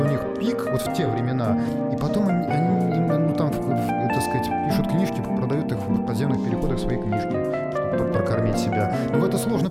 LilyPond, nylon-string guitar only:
\new Staff \with { instrumentName = "Nylon-string guitar" } { \time 4/4 \key c \phrygian \tempo 4 = 149 << { <c' g' bes'>8 <c' g' bes'>4. <c' g' bes'>4. <ees bes d'>8~ | <ees bes d'>4 <ees bes d'>4 <a dis' gis'>8 <a dis' gis'>4 <f a d'>8~ | <f a d'>8 <f a d'>4. <f a d'>4. <g bes e'>8~ | <g bes e'>4 <g bes e'>4 r8 <g bes e'>4 <c' ees' aes'>8~ |
<c' ees' aes'>8 <c' ees' aes'>4. <c' ees' fis'>4. <f bes des'>8~ | <f bes des'>4 <f bes des'>4 <bes e' gis'>8 <bes e' gis'>4 <c' dis' gis'>8 | } \\ { aes2 ees2 | c2 b,2 | bes,2 f,2 | c2 g,2 |
f2 d2 | g,2 c2 | } >> }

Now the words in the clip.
у них пик, вот в те времена, и потом им, они, им, ну, там, в, в, так сказать, пишут книжки, продают их в подземных переходах свои книжки, чтобы пр прокормить себя. Но в это сложно